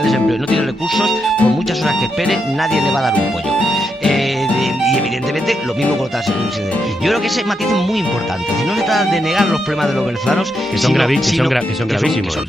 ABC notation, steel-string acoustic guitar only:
X:1
M:4/4
L:1/8
Q:"Swing" 1/4=135
K:Gm
V:1 name="Steel-string acoustic guitar"
[A,,=E,G,C=EA] z [A,,E,G,CEA] z [D,A,C^FA] z [D,A,CFA] [CFA] | [G,,D,F,B,DG] z [G,,D,F,B,DG] z [G,,D,F,B,DG] z [G,,D,F,B,DG] [F,B,DG] | [G,,D,F,B,DG] z [G,,D,F,B,DG] z [G,,D,F,B,DG] z [G,,D,F,B,DG] [F,B,DG] | [G,,D,F,B,DG] z [G,,D,F,B,DG] z [G,,D,F,B,DG] z [G,,D,F,B,DG] [F,B,DG] |
[F,CE_A] z [F,CEA] z [B,,D,F,B,DA] z [B,,D,F,B,DA] [F,B,DA] | [E,G,B,DG] z [E,G,B,DG] z [E,G,B,DG] z [E,G,B,DG] [B,DG] | [C,G,B,EG] z [C,G,B,EG] z [F,CEA] z [F,CEA] [CEA] |]